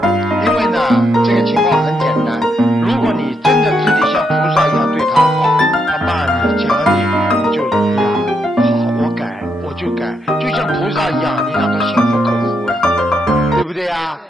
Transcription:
X:1
M:4/4
L:1/8
Q:"Swing" 1/4=141
K:Eb
V:1 name="Upright piano"
[Ff] [Ee] (3[ee'] [Bb] [cc']- [cc'] [Bb]2 [Aa] | [Bb] [cc']2 [Bb]4- [Bb] | [Aa] [_G_g] (3[g_g'] [dd'] [ee']- [ee'] [dd']2 [cc'] | [_c_c'] [=A=a] (3[a=a'] [ff'] [gg']- [gg'] [ff']2 [dd'] |
[Ff] [Ee] (3[ee'] [Bb] [cc'] [Bb] [Aa] (3[Aa] [Gg] [Ff] | [Dd]6- [Dd] z | [ee'] [ff'] [gg'] [ebe']2 [ee'] [ff'] [ee'] | (3[dd'] [cc'] [dd']- [dd'] [ff'] (3[dd'] [cc'] [dd'] [cc'] [Bb] |]
V:2 name="Upright piano" clef=bass
G,,2 [B,E]2 B,,2 [A,B,D]2 | E,2 [G,B,E]2 B,,2 [G,B,E]2 | E,2 [=A,CE]2 E,2 [G,B,E]2 | E,2 [_G,CE]2 F,,2 [A,B,D]2 |
G,,2 [G,B,E]2 A,,2 [F,CF]2 | B,,2 [F,B,F]2 F,,2 [F,B,F]2 | [E,G]2 [D,F]2 [C,E]2 [A,,C]2 | B,,2 [A,CF]2 F,,2 [D,,D,]2 |]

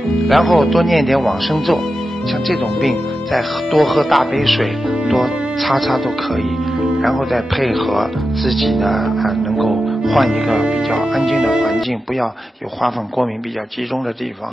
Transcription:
X:1
M:4/4
L:1/8
Q:1/4=62
K:Am
V:1 name="Violin"
^G2 B2 c2 d2 | z2 c2 z2 c2 | z2 A2 z2 A2 |]
V:2 name="Grand piano"
E,, [B,EB]2 [B,EB] B,, [B,EB]2 [B,EB] | A,, [CEA]2 [CEA] E,, [CEA]2 [CEA] | D,, [DFA]2 [DFA] A,, [DFA]2 [DFA] |]
V:3 name="Cello"
A,2 ^G,4 E2 | D4 C2 B,2 | A,4 D2 E2 |]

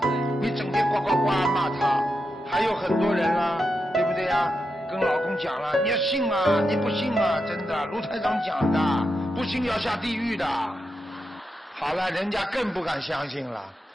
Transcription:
X:1
M:4/4
L:1/8
Q:1/4=84
K:F#m
V:1 name="Felt piano"
b2 g a b g2 a- | a g f e g2 B2 | c2 d2 e3 f- | f6 z2 |]
V:2 name="Felt piano"
[C,B,^E]3 [C,B,E] z4 | [F,A,E] z6 z | z2 [G,,G,D] z4 z | [F,,E,A,]8 |]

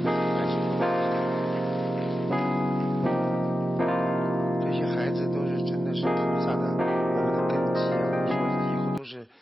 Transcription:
X:1
M:4/4
L:1/16
Q:"Swing 16ths" 1/4=80
K:Fdor
V:1 name="Tine electric piano"
z16 | z16 | z6 [GB] [Ac] [Bd] [ce] [df] [eg]2 z3 |]
V:2 name="Tine electric piano"
[C,F,B,EA]4 [C,F,B,EF]8 [_D,^F,=B,=E^G]4 | [C,F,B,EG]4 [C,F,B,E_F=F]8 z4 | [C,F,B,EA]4 [C,F,B,E_G=G]8 [_D,^F,=B,=E^G]4 |]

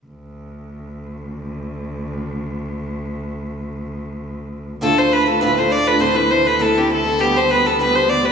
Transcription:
X:1
M:4/4
L:1/16
Q:"Swing" 1/4=202
K:Ddor
V:1 name="Fiddle"
z16 | z16 | z16 | z16 |
A2 c2 B3/2 B/2 A2 B2 c2 d2 B2 | c2 B2 c2 B2 A2 G2 A4 | G2 c2 B2 A2 B2 c2 d2 B2 |]
V:2 name="Steel-string acoustic guitar"
z16 | z16 | z16 | z16 |
[D,,A,,D,A,DF]2 [D,A,DF]2 [D,A,DF]2 [D,A,DF]2 [D,,A,,D,A,DF]2 [D,A,DF]2 [D,A,DF]2 [D,A,DF]2 | [A,,E,A,CE]2 [A,CE]2 [E,A,CE]2 [A,CE]2 [A,,E,A,CE]2 [A,CE]2 [E,A,CE]2 [A,CE]2 | [E,G,B,G]2 [B,G]2 [E,G,B,G]2 [G,B,G]2 [E,G,B,G]2 [G,B,G]2 [E,G,B,G]2 [G,B,G]2 |]
V:3 name="Cello" clef=bass
D,,16- | D,,16- | D,,16- | D,,16 |
D,,16- | D,,16- | D,,16 |]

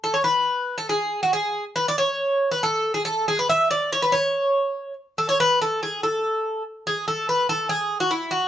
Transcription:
X:1
M:2/4
L:1/16
Q:1/4=141
K:A
V:1 name="Bouzouki"
A c B4- B A | G3 F G3 z | B d c4- c B | A3 G A2 G B |
e2 d2 c B c2- | c6 z2 | A c B2 A2 G2 | A6 z2 |
G2 A2 B2 A2 | G3 F E2 F2 |]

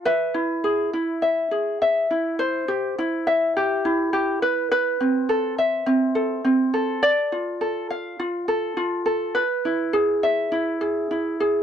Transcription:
X:1
M:4/4
L:1/8
Q:"Swing 16ths" 1/4=103
K:Ephr
V:1 name="Ukulele"
[Be] E ^G E e G e E | c G E e G E G B | B C A e C A C A | d F A f F A F A |
B E ^G e E G E G |]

